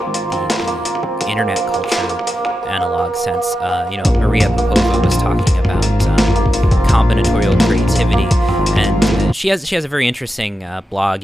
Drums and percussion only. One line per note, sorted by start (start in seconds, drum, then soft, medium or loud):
0.14 closed hi-hat medium
0.32 closed hi-hat soft
0.32 mid tom medium
0.50 snare loud
0.50 closed hi-hat medium
0.60 mid tom medium
0.68 closed hi-hat soft
0.85 closed hi-hat medium
0.95 mid tom medium
1.03 kick loud
1.21 kick loud
1.21 closed hi-hat medium
1.21 mid tom medium
1.56 closed hi-hat medium
1.56 mid tom medium
1.74 closed hi-hat soft
1.84 mid tom medium
1.92 snare loud
1.92 closed hi-hat medium
2.09 closed hi-hat soft
2.19 kick medium
2.19 mid tom medium
2.27 closed hi-hat medium
2.45 mid tom medium
4.05 kick loud
4.05 closed hi-hat medium
4.15 mid tom medium
4.40 closed hi-hat medium
4.40 mid tom medium
4.58 closed hi-hat soft
4.76 snare loud
4.76 closed hi-hat medium
4.76 mid tom medium
4.94 closed hi-hat soft
5.04 mid tom medium
5.11 closed hi-hat medium
5.39 mid tom medium
5.47 kick loud
5.47 closed hi-hat medium
5.65 mid tom medium
5.82 closed hi-hat medium
6.00 closed hi-hat soft
6.00 mid tom medium
6.18 snare loud
6.18 closed hi-hat medium
6.28 mid tom medium
6.36 closed hi-hat soft
6.46 kick medium
6.53 closed hi-hat medium
6.63 kick medium
6.63 mid tom medium
6.71 kick loud
6.71 closed hi-hat soft
6.89 kick loud
6.89 closed hi-hat medium
6.89 mid tom medium
7.24 closed hi-hat medium
7.24 mid tom soft
7.42 closed hi-hat soft
7.52 mid tom medium
7.60 snare loud
7.60 closed hi-hat medium
7.78 closed hi-hat soft
7.88 mid tom medium
7.95 closed hi-hat medium
8.13 mid tom medium
8.31 kick loud
8.31 closed hi-hat medium
8.49 mid tom medium
8.66 closed hi-hat medium
8.76 mid tom medium
8.84 closed hi-hat soft
9.02 snare loud
9.02 closed hi-hat medium
9.12 mid tom soft
9.20 closed hi-hat soft
9.30 kick medium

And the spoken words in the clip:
the the internet culture analog sense uh, you know maria popova was talking about um, combinatorial creativity. And uh, she has she has a very interesting uh, blog.